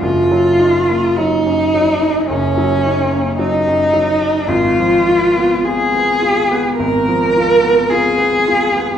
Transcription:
X:1
M:4/4
L:1/16
Q:1/4=53
K:Ebm
V:1 name="Cello"
F4 E4 D4 E4 | F4 A4 B4 A4 |]
V:2 name="Grand piano"
G,,, G, E B, G, G,, G, E G,,, G, E B, G, G,, G, E | A,,, F, F C F C F C A,,, F, F C F C F C |]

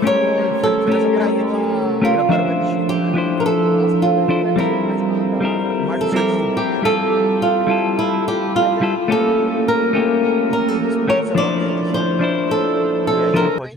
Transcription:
X:1
M:4/4
L:1/16
Q:"Swing 16ths" 1/4=106
K:F
V:1 name="Nylon-string guitar"
^c4 A2 G6 z2 F2- | F4 G3- G/2 B/2 A4 F4 | E8- E2 A G3 G2 | A4 F4 E2 G2 F4 |
A4 B6 B A3 ^c2 | d4 c4 A4 A2 B2 |]
V:2 name="Clean electric guitar"
[A,^CGB]6 [A,CGB]8 [A,CGB] z | [F,Dce]6 [F,DEc]8 [F,DEc] z | [G,CEB]6 [G,CEB]4- [G,CEB] [G,CEB]4- [G,CEB] | [G,EFA]6 [G,EFA]8 [G,EFA] z |
[A,B,^CG]6 [A,B,CG]8 [A,CGB] z | [F,DEc]6 [F,DEc]8 [F,DEc] z |]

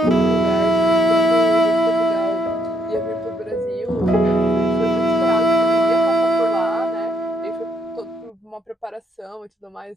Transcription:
X:1
M:4/4
L:1/16
Q:"Swing" 1/4=56
K:E
V:1 name="Grand piano"
z8 z2 d2 c2 B2- | B z12 z3 |]
V:2 name="Grand piano" clef=bass
[E,,B,,F,EG]16 | [E,,B,,F,Gd]16 |]
V:3 name="Tenor saxophone"
E12- E2 z2 | E16 |]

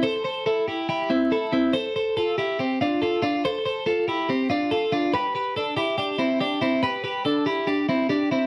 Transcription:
X:1
M:4/4
L:1/8
Q:1/4=142
K:Flyd
V:1 name="Clean electric guitar"
[Ac] [Ac] [EA] [EG] [EG] [CE] [EA] [CE] | [Ac] [Ac] [FA] [EG] [CG] [DF] [FA] [DF] | [Ac] [Ac] [FA] [EG] [CG] [DF] [FA] [DF] | [GB] [GB] [DA] [EG] [DG] [CE] [DG] [CE] |
[GB] [GB] [DA] [EG] [DG] [CE] [DG] [CE] |]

